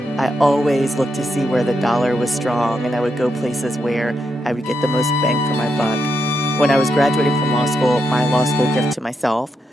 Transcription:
<<
  \new Staff \with { instrumentName = "Violin" } { \time 4/4 \key d \major \tempo 4 = 53 d''2.~ d''8 r8 | b''8. a''16 d'''8. cis'''16 b''4 a''8. g''16 | }
  \new Staff \with { instrumentName = "Violin" } { \time 4/4 \key d \major fis'1 | r8 fis'4 fis'4 fis'4 fis'8 | }
  \new Staff \with { instrumentName = "Viola" } { \time 4/4 \key d \major a4 g8. a16 b8. a16 a4 | r8 a4 a4 a4 a8 | }
  \new Staff \with { instrumentName = "Cello" } { \clef bass \time 4/4 \key d \major d1 | d4 d4 d4 d4 | }
>>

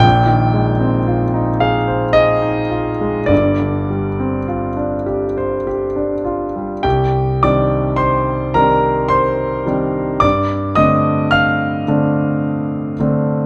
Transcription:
\new Staff \with { instrumentName = "Grand piano" } { \time 3/4 \key c \minor \tempo 4 = 54 << { g''4. f''8 ees''4 | d''2 r4 | <g' g''>8 <d'' d'''>8 <c'' c'''>8 <bes' bes''>8 <c'' c'''>4 | <d'' d'''>8 <ees'' ees'''>8 <f'' f'''>4. r8 | } \\ { <bes,, bes,>16 ees16 aes16 c'16 f'16 ees'16 aes'16 c''16 aes'16 ees'16 f'16 aes16 | <g,, g,>16 d16 g16 c'16 f'16 d'16 g'16 c''16 g'16 d'16 f'16 g16 | c,8 <ees g c' d'>4 <ees g c' d'>4 <ees g c' d'>8 | g,8 <d a c' d'>4 <d a c' d'>4 <d a c' d'>8 | } >> }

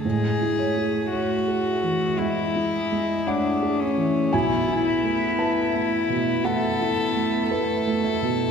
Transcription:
<<
  \new Staff \with { instrumentName = "Ambient pad" } { \time 4/4 \key a \major \tempo 4 = 56 <e' gis' e''>1 | <a e' e''>1 | }
  \new Staff \with { instrumentName = "Felt piano" } { \time 4/4 \key a \major r8 cis''4. e''4 fis''4 | gis''4 a''4 fis''4. e''8 | }
  \new Staff \with { instrumentName = "Felt piano" } { \time 4/4 \key a \major \tuplet 3/2 { a,8 e'8 gis'8 cis''8 gis'8 e8 gis8 e'8 gis8 cis''8 gis'8 e8 } | \tuplet 3/2 { b,,8 e'8 a8 b'8 a8 b,8 a8 e'8 a8 b'8 a8 b,8 } | }
  \new Staff \with { instrumentName = "Violin" } { \time 4/4 \key a \major gis'4 fis'4 e'4 d'8 cis'8 | e'8 e'4. a'4 a'4 | }
  \new Staff \with { instrumentName = "Cello" } { \time 4/4 \key a \major gis8 a8 a4 gis8 gis8 a4 | b2 b4 a4 | }
>>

